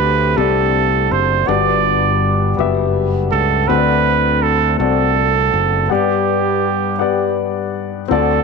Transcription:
0.00 0.34 D2 medium
0.00 0.34 D3 medium
0.00 1.45 A3 medium
0.00 0.29 C4 medium
0.00 1.45 C4 medium
0.00 8.06 D4 medium
0.00 0.29 G4 medium
0.00 1.47 G4 medium
0.00 0.30 A4 medium
0.00 0.39 B4 medium
0.00 0.31 D5 medium
0.37 1.08 C2 medium
0.37 1.39 C4 soft
0.37 1.40 G4 soft
0.37 1.14 A4 medium
0.37 1.40 A4 soft
0.37 1.41 D5 medium
1.11 1.45 F#1 medium
1.11 1.49 C5 medium
1.46 2.55 G1 medium
1.46 2.55 G2 medium
1.46 3.67 G3 medium
1.46 2.49 B3 medium
1.46 3.67 B3 medium
1.46 2.50 F#4 medium
1.46 2.50 G4 medium
1.46 2.59 D5 medium
1.50 2.51 D5 medium
2.57 3.28 F#1 medium
2.57 3.60 B3 medium
2.57 3.60 F#4 medium
2.57 3.61 G4 medium
2.57 3.61 E5 medium
3.32 3.66 C#2 medium
3.32 3.70 A4 medium
3.68 4.76 D2 medium
3.68 4.76 D3 medium
3.68 5.88 A3 medium
3.68 4.70 C4 medium
3.68 5.88 C4 medium
3.68 4.71 F#4 medium
3.68 4.72 A4 medium
3.68 4.44 B4 medium
3.68 3.77 C5 medium
3.78 4.75 D5 medium
4.43 4.79 A4 medium
4.78 5.49 C2 medium
4.78 5.80 C4 soft
4.78 5.81 F#4 soft
4.78 5.93 A4 medium
4.78 5.82 A4 soft
4.78 5.82 D5 medium
5.54 5.87 F#1 medium
5.88 6.96 G2 soft
5.88 8.08 G3 medium
5.88 6.91 B3 medium
5.88 8.08 B3 medium
5.88 6.92 G4 medium
5.88 7.38 G4 medium
5.88 6.93 D5 medium
5.88 6.91 F#5 medium
6.98 8.01 B3 medium
6.98 8.02 G4 medium
6.98 8.02 D5 medium
6.98 8.01 F#5 medium
8.08 8.44 D2 medium
8.08 8.44 D3 medium
8.08 8.44 C4 medium
8.08 8.17 F4 soft
8.08 8.44 A4 medium
8.08 8.44 D5 medium
8.16 8.44 F#4 medium

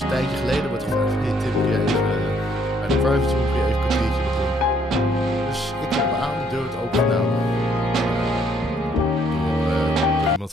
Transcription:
0.00 0.15 D#2 medium
0.00 0.85 F#3 medium
0.00 0.87 G#3 soft
0.00 2.86 G#3 medium
0.00 0.85 C#4 medium
0.00 0.87 C#4 medium
0.00 0.87 F4 medium
0.00 0.88 F#4 medium
0.00 0.85 G#4 medium
0.00 0.84 D#5 medium
0.19 0.51 C#2 medium
0.52 0.84 G1 medium
0.52 snare soft
0.86 2.86 G#1 medium
0.86 2.88 D#3 medium
0.86 6.91 C4 medium
0.86 2.88 F#4 medium
0.86 brush sweep soft
0.92 1.87 C5 medium
1.55 2.90 D#3 soft
1.55 2.89 G#3 soft
1.55 2.90 C4 soft
1.55 2.91 F#4 medium
1.87 brush sweep soft
1.87 snare medium
1.87 hi-hat pedal medium
1.94 2.57 A#4 medium
2.89 4.88 C#2 medium
2.89 6.92 C#3 medium
2.89 6.91 F3 medium
2.89 6.94 G#3 soft
2.89 4.91 C4 soft
2.89 4.94 F4 medium
2.89 4.90 G#4 medium
2.89 brush sweep soft
2.89 snare soft
3.90 brush sweep soft
3.90 snare soft
3.90 hi-hat pedal medium
4.61 5.90 G#5 medium
4.91 6.90 G#1 medium
4.91 6.94 C4 soft
4.91 6.92 G#4 medium
4.91 brush sweep soft
4.91 snare soft
4.95 6.96 F4 soft
5.92 brush sweep soft
5.92 snare medium
5.92 hi-hat pedal medium
5.98 6.93 F5 medium
6.93 8.58 A#1 medium
6.93 8.96 C3 soft
6.93 8.96 C#3 medium
6.93 8.94 F3 medium
6.93 8.94 G#3 medium
6.93 10.36 A#3 medium
6.93 8.94 A#3 soft
6.93 8.94 G#4 medium
6.93 8.96 G#4 medium
6.93 brush sweep soft
6.93 snare soft
6.99 7.38 C#5 medium
7.94 brush sweep soft
7.94 snare medium
7.94 hi-hat pedal medium
8.62 8.93 D2 medium
8.94 10.36 D#2 medium
8.94 10.36 D#3 medium
8.94 10.36 A#3 soft
8.94 10.36 C#4 medium
8.94 10.36 C#4 soft
8.94 10.36 G4 medium
8.94 brush sweep soft
8.99 10.36 G4 medium
9.96 brush sweep soft
9.96 snare medium
9.96 hi-hat pedal medium
10.03 10.32 G5 medium
10.26 10.36 F5 medium

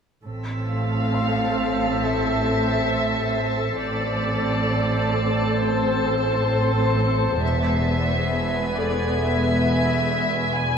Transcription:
0.25 3.80 A1 soft
0.25 3.80 A2 soft
0.25 3.80 C4 soft
0.25 3.80 A4 soft
0.25 3.80 C5 soft
0.25 3.80 A5 soft
0.25 6.94 E6 soft
0.25 5.15 B6 soft
0.70 2.00 F5 soft
1.14 3.79 C6 soft
1.14 6.93 A6 soft
2.03 3.83 E5 soft
3.82 7.38 A1 soft
3.82 7.38 A2 soft
3.82 7.37 C4 soft
3.82 7.38 A4 soft
3.82 7.38 C5 soft
3.82 5.59 D5 soft
3.82 7.38 A5 soft
5.62 7.38 C5 soft
7.41 10.77 E1 soft
7.41 10.77 E2 soft
7.41 10.77 G#3 soft
7.41 10.77 B3 soft
7.41 10.77 B4 soft
7.41 8.76 E5 soft
7.41 10.77 G#5 soft
7.41 10.77 B5 soft
8.77 10.77 A4 soft
8.77 9.21 D5 soft
9.20 10.52 E5 medium
10.54 10.77 G#5 medium

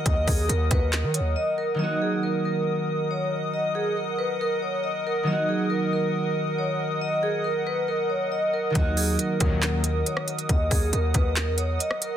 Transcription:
0.00 1.73 D#3 medium
0.00 1.76 F#3 medium
0.00 1.76 A#3 medium
0.00 1.77 D#4 medium
0.00 1.78 F#4 medium
0.00 1.76 A#4 medium
0.00 1.76 D#5 medium
0.00 1.76 F#5 medium
0.00 1.76 D#6 medium
0.06 0.27 D#2 loud
0.06 0.23 D#5 medium
0.06 kick loud
0.06 closed hi-hat medium
0.27 0.48 D#2 loud
0.27 0.45 G#4 medium
0.27 kick medium
0.27 open hi-hat medium
0.49 0.70 D#2 loud
0.49 0.66 A#4 medium
0.49 closed hi-hat medium
0.71 1.05 D#2 loud
0.71 0.89 B4 loud
0.71 kick medium
0.71 closed hi-hat medium
0.93 1.10 A#4 medium
0.93 clap loud
0.93 closed hi-hat medium
1.04 1.21 D#3 loud
1.14 1.32 C#5 medium
1.14 closed hi-hat medium
1.20 1.35 D#2 loud
1.36 1.54 D#5 medium
1.58 1.76 A#4 medium
1.74 5.22 D#3 medium
1.74 5.24 F#3 medium
1.79 5.23 A#3 medium
1.79 5.24 D#4 medium
1.79 12.17 A#4 medium
1.79 1.97 D#5 medium
1.79 12.17 D#5 medium
1.79 12.17 F#5 medium
1.79 8.71 D#6 medium
1.83 5.25 F#4 medium
2.02 2.19 G#4 medium
2.23 2.41 A#4 medium
2.45 3.06 A#4 medium
3.11 3.28 C#5 medium
3.54 3.71 D#5 medium
3.75 3.93 G#4 medium
3.97 4.15 A#4 medium
4.19 4.36 B4 medium
4.41 4.58 A#4 loud
4.62 4.80 C#5 medium
4.84 5.01 D#5 medium
5.07 5.24 A#4 medium
5.23 8.69 D#3 medium
5.23 8.71 F#3 medium
5.27 8.72 A#3 medium
5.27 8.73 D#4 medium
5.27 5.45 D#5 medium
5.32 8.74 F#4 medium
5.49 5.67 G#4 medium
5.70 5.88 A#4 medium
5.93 6.54 A#4 medium
6.59 6.76 C#5 medium
7.01 7.19 D#5 medium
7.23 7.41 G#4 loud
7.44 7.62 A#4 medium
7.67 7.84 B4 loud
7.88 8.06 A#4 medium
8.10 8.27 C#5 medium
8.32 8.49 D#5 medium
8.54 8.71 A#4 medium
8.70 12.17 D#3 medium
8.70 12.17 F#3 medium
8.75 9.17 D#2 loud
8.75 12.17 A#3 medium
8.75 12.17 D#4 medium
8.75 8.92 D#5 medium
8.75 12.17 D#6 medium
8.75 kick loud
8.75 closed hi-hat medium
8.79 12.17 F#4 medium
8.97 9.15 G#4 medium
8.97 open hi-hat medium
9.19 9.36 A#4 medium
9.19 closed hi-hat medium
9.40 10.03 D#2 loud
9.40 9.82 A#2 loud
9.40 9.82 D#3 medium
9.40 9.82 F3 loud
9.40 9.82 F#3 loud
9.40 9.82 A#3 medium
9.40 9.82 C#4 loud
9.40 10.02 A#4 medium
9.40 kick medium
9.40 closed hi-hat medium
9.62 clap loud
9.62 closed hi-hat medium
9.84 closed hi-hat medium
10.06 10.24 C#5 medium
10.06 closed hi-hat medium
10.17 cross-stick medium
10.28 closed hi-hat medium
10.39 closed hi-hat medium
10.49 10.70 D#2 loud
10.49 10.67 D#5 medium
10.49 kick loud
10.49 closed hi-hat medium
10.71 10.92 D#2 loud
10.71 10.88 G#4 medium
10.71 kick medium
10.71 open hi-hat medium
10.93 11.14 D#2 loud
10.93 11.10 A#4 medium
10.93 closed hi-hat medium
11.14 11.49 D#2 loud
11.14 11.32 B4 medium
11.14 kick medium
11.14 closed hi-hat medium
11.36 11.54 A#4 medium
11.36 clap loud
11.36 closed hi-hat medium
11.47 11.78 E2 loud
11.58 11.76 C#5 medium
11.58 closed hi-hat medium
11.79 11.97 D#5 medium
11.79 closed hi-hat medium
11.91 cross-stick medium
12.02 12.17 A#4 medium
12.02 closed hi-hat medium

